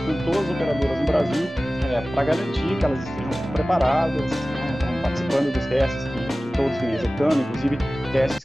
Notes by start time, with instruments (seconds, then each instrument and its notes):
Already playing: fingered electric bass C2, clean electric guitar C3 G3 C4 E4
0.09 lead electric guitar B4
0.20 floor tom
0.32 fingered electric bass D2, clean electric guitar D3, lead electric guitar C5, snare
0.55 clean electric guitar G3 C4 E4
0.60 lead electric guitar E5
0.71 floor tom
0.82 fingered electric bass E2, clean electric guitar E3, kick, floor tom
1.07 fingered electric bass F2, clean electric guitar F3, kick
1.20 floor tom, mid tom
1.30 clean electric guitar G3 C4 E4, lead electric guitar D5, snare, floor tom
1.44 mid tom
1.57 fingered electric bass C2, clean electric guitar C3, lead electric guitar C5, kick, floor tom
1.79 clean electric guitar G3 C4 E4, kick, floor tom
1.92 lead electric guitar B4
2.06 lead electric guitar G4
2.19 floor tom
2.31 fingered electric bass A#2, clean electric guitar A#3, snare
2.56 fingered electric bass G2, clean electric guitar G3 C4 E4, kick
2.69 floor tom
2.81 fingered electric bass E2, clean electric guitar E3, kick, floor tom
3.06 fingered electric bass D2, clean electric guitar D3
3.19 floor tom, mid tom
3.30 clean electric guitar G3 C4 E4, snare, floor tom
3.44 mid tom
3.56 fingered electric bass F2, clean electric guitar F3, kick, floor tom
3.79 fingered electric bass C2, clean electric guitar C3 G3 C4 E4, kick, floor tom
3.85 lead electric guitar C5
4.19 floor tom
4.31 fingered electric bass D2, clean electric guitar D3, snare
4.53 clean electric guitar G3 C4 E4, lead electric guitar C5
4.69 floor tom
4.80 fingered electric bass E2, clean electric guitar E3, kick, floor tom
5.04 fingered electric bass F2, clean electric guitar F3, kick
5.17 floor tom, mid tom
5.29 clean electric guitar G3 C4 E4, lead electric guitar D5, snare, floor tom
5.42 mid tom
5.54 fingered electric bass C2, clean electric guitar C3, kick, floor tom
5.79 clean electric guitar G3 C4 E4, lead electric guitar C5, kick, floor tom
6.05 floor tom
6.17 floor tom, mid tom
6.29 fingered electric bass A#2, clean electric guitar A#3, snare
6.54 fingered electric bass F2, clean electric guitar F3 G3 C4 E4, lead electric guitar E5, kick
6.80 floor tom
7.05 fingered electric bass G2, clean electric guitar G3, kick
7.18 floor tom, mid tom
7.29 fingered electric bass A2, clean electric guitar G3 A3 C4 E4, snare
7.54 fingered electric bass C2, clean electric guitar C3, mid tom
7.68 floor tom
7.80 fingered electric bass C2, clean electric guitar C3 G3 C4 E4, lead electric guitar A4, kick, floor tom
8.05 lead electric guitar B4
8.17 floor tom
8.30 fingered electric bass D2, clean electric guitar D3, lead electric guitar C5, snare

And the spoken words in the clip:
com todas as operadoras no Brasil é, para garantir que elas estejam preparadas, né, estão participando dos testes que, que todos vêm executando, inclusive testes